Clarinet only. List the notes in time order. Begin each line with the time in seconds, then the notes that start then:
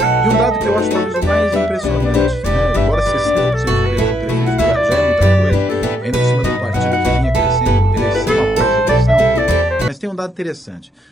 0.03 F#5
0.34 E5
0.51 D#5
0.64 C5
0.84 B4
0.95 A4
1.14 C5
1.27 D5
1.56 E5
2.04 D5
2.16 C5
2.33 B4
2.44 D5
2.77 E5
2.93 D5
3.54 A4
3.86 B4
4.47 F#5
4.59 E5
4.76 D5
5.50 B4
5.69 A4
6.02 B4
6.13 B4
6.44 D#5
6.74 F#5
6.93 F#5
7.24 E5
8.00 D5
8.15 B4
8.28 A4
8.61 C5
8.89 D5
9.08 E5
9.38 D5
9.70 C5
9.82 B4